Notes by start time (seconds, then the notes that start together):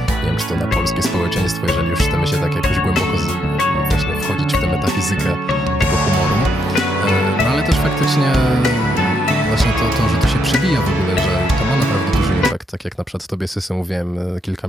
Already playing: A3
0.08 A1 A2 B4, kick, closed hi-hat
0.24 A1
0.40 C#4, closed hi-hat
0.56 A2
0.72 A1 E4 C#5, kick, closed hi-hat
1.04 E3 A4, snare, closed hi-hat
1.36 A1 C#4, closed hi-hat
1.68 C#2 E3 C#5, closed hi-hat
2.00 D2 D3 A4, kick, closed hi-hat
2.15 D3
2.32 C#4, closed hi-hat
2.63 D2 F#4 C#5, kick, closed hi-hat
2.96 F#3 A4, snare, closed hi-hat
3.28 C#4, closed hi-hat
3.43 D2
3.59 F#3 C#5, closed hi-hat
3.74 D2
3.90 D3 A4, kick, closed hi-hat
4.07 D2
4.22 C#4, closed hi-hat
4.39 D3
4.54 D2 F#4 C#5, kick, closed hi-hat
4.86 F#3 A4, snare, closed hi-hat
5.17 D2 C#4, closed hi-hat
5.49 D2 F#3 C#5, high tom
5.67 floor tom
5.81 D2 D3 F#3 A3 D4 F#4 C#5, kick, crash
6.13 F#3 A3 D4 F#4, ride
6.29 A1
6.45 F#2 F#3 A3 B3 D4 F#4, kick, ride
6.75 F#3 A3 D4 F#4 B4, snare, ride
7.07 F#3 A3 B3 D4 A4, ride
7.11 F#4
7.39 D2 F#3 A3 D4 F#4 A4 E5, ride
7.71 D2 D3 F#3 A3 D4 C#5, kick, ride
7.75 F#4
8.03 D3 F#3 A3 D4 F#4, ride
8.34 D2 F#3 A3 B3 D4 F#4, kick, ride
8.65 F#3 A3 D4 F#4 B4, snare, ride
8.83 D2
8.96 F#2 F#3 A3 B3 D4 F#4 A4, ride
9.28 D3 F#3 A3 D4 F#4 A4 E5, ride
9.45 D2
9.60 C#2 C#3 E3 A3 C#4 E4 C#5, kick, ride
9.64 G#4
9.92 C#3 E3 A3 E4, ride
10.08 E2
10.23 C#2 C#3 E3 A3, kick, ride
10.27 E4
10.54 C#3 E3 A3 E4 B4, snare, ride
10.86 C#3 E3 A3 E4 A4, ride
11.17 C#2 E3 A3 E4 A4 E5, ride
11.21 C#3
11.49 C#2 C#3 E3 A3 E4 C#5, kick, ride
11.81 C#3 E3 A3 E4, ride
12.13 C#2 C#3 E3 A3 E4, kick, ride
12.43 C#3 E3 A3 E4 B4, snare, ride